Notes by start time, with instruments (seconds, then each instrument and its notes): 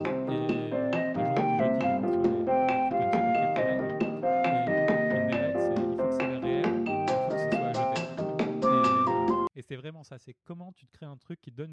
0.04 upright bass C2, grand piano C3 C4 C5, high bongo, high conga
0.27 grand piano D#3 D#4 G4, high bongo, high conga
0.37 upright bass A#1
0.49 high bongo, high conga, claves
0.71 grand piano C3 C4 C5, flute D5, high conga
0.93 flute D#5, high bongo, high conga, low conga, claves
1.14 upright bass G2, grand piano D#3 D#4 G4, flute F5, high bongo, high conga, low conga
1.25 upright bass C3
1.36 upright bass C3, grand piano D#3 D#4 G4, flute G5, high bongo, low bongo, high conga
1.58 upright bass C2, grand piano C3 C4 C5, flute E5, high bongo, high conga
1.80 upright bass G1, flute F5, high bongo, claves
2.03 grand piano F3 F4 G4, high conga
2.13 upright bass F1
2.24 high bongo, high conga
2.47 grand piano C3 C4 C5, flute G5, high bongo
2.69 high bongo, high conga, claves
2.91 upright bass D2, grand piano F3 F4 G4, flute F5, high bongo, high conga
3.02 upright bass G2
3.13 upright bass G2, high bongo, low bongo, high conga
3.35 upright bass B1, grand piano D#3 D#4 G4, high bongo, high conga, claves
3.56 upright bass C2, grand piano C3 C4 C5, flute D#5, high bongo, high conga
3.79 grand piano D#3 D#4 G4, high bongo, high conga
3.89 upright bass A#1
4.00 high bongo, high conga, claves
4.22 grand piano C3 C4 C5, flute F5, high conga
4.44 high bongo, high conga, low conga, claves
4.66 upright bass G2, grand piano D#3 D#4 G4, flute D#5, high bongo, high conga, low conga
4.77 upright bass C3
4.88 upright bass C3, grand piano D#3 G4, high bongo, low bongo, high conga
5.10 upright bass G#1, grand piano C3 C4 C5, high bongo, high conga
5.32 upright bass G1, flute D5, high bongo, high conga, claves
5.55 grand piano F3 F4 G4, high conga
5.65 upright bass F1
5.76 high bongo, high conga
5.98 grand piano C3 C4 C5, high bongo
6.20 high bongo, high conga, claves
6.42 upright bass D2, grand piano F3 F4 G4, high bongo, high conga
6.53 upright bass G2
6.64 upright bass G2, high bongo, low bongo, high conga
6.86 upright bass G1, grand piano D#3 D#4 G4, flute G5, high bongo, claves
7.08 upright bass C2, grand piano C3 C4 C5, high bongo, high conga, maracas
7.30 grand piano D#3 D#4 G4, flute D#5, high bongo, high conga, maracas
7.41 upright bass A#1
7.52 flute F5, high bongo, high conga, claves, maracas
7.74 grand piano C3 C4 C5, flute G5, high conga, maracas
7.96 high bongo, high conga, low conga, claves, maracas
8.17 upright bass G2, grand piano D#3 D#4 G4, high bongo, high conga, low conga, maracas
8.29 upright bass C3
8.39 upright bass C3, grand piano D#3 D#4 G4, high bongo, low bongo, high conga, maracas
8.62 upright bass C2, grand piano C3 C4 C5, flute D6, high bongo, high conga, maracas
8.83 upright bass G1, high bongo, claves, maracas
9.06 grand piano F3 F4 G4, flute A#5, high conga, maracas
9.16 upright bass F1
9.28 flute C6, high bongo, high conga, maracas